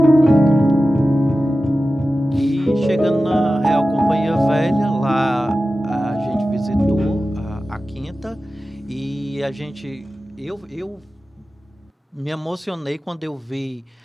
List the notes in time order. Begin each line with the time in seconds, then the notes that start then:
Already playing: C#3 D#3 E3 B3 D#4 E4
0.04 D#4
0.26 C#3 E3 G#3 C#4
0.61 C#3
0.95 C#3
1.29 C#3
1.63 C#3
1.99 C#3
2.34 C#3
2.66 G#3 G#4 B4
2.82 A4 C#5
2.98 E4 G#4 D#5
3.31 G#3 D#5 F#5
3.65 C#4 E5 G#5
3.98 G#3 E5 G#5
4.33 C#3 C#5 E5
4.72 G#3
5.09 E4
5.48 G#3 G#5
5.90 C#4 F#5
6.11 E5
6.34 G#3 D#5
6.74 C#2 G#2
6.79 E3 C#4 C#5
6.84 D#4 G#4